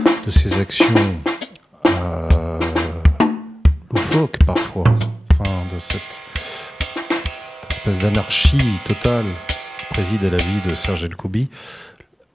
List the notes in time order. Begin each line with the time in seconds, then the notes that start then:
0.06 snare
0.36 kick
0.51 snare, hi-hat pedal
0.80 snare
0.95 snare
1.26 snare
1.41 hi-hat pedal
1.85 snare
2.30 kick, hi-hat pedal
2.60 snare
2.76 snare
3.05 kick
3.20 hi-hat pedal, high tom
3.65 kick
3.95 snare
4.10 snare, hi-hat pedal
4.41 kick
4.55 snare
4.85 floor tom
5.00 floor tom, hi-hat pedal
5.31 kick
5.45 kick, ride
5.90 kick, hi-hat pedal, ride
6.35 kick, ride
6.80 kick, hi-hat pedal, ride
6.96 snare
7.10 snare, ride
7.25 kick, ride
7.70 kick, hi-hat pedal, ride
8.00 ride
8.14 kick, ride
8.45 kick
8.59 kick, hi-hat pedal, ride
8.89 ride
9.04 kick, ride
9.49 kick, hi-hat pedal, ride
9.79 ride
9.94 kick, ride
10.39 kick, hi-hat pedal, ride
10.69 ride
10.84 kick, ride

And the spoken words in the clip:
de ces actions euh, loufoques parfois, de cette, espèce d'anarchie totale qui préside à la vie de Serge Elkoubi,